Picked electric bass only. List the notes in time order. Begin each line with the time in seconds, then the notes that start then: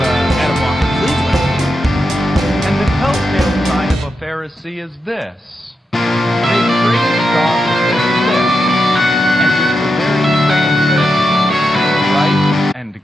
0.04 F1
0.30 A1
0.56 F1
0.82 D2
1.08 F1
1.34 F#1
1.84 G1
2.11 G1
2.36 B1
2.62 G1
2.88 E1
3.14 G1
3.39 B1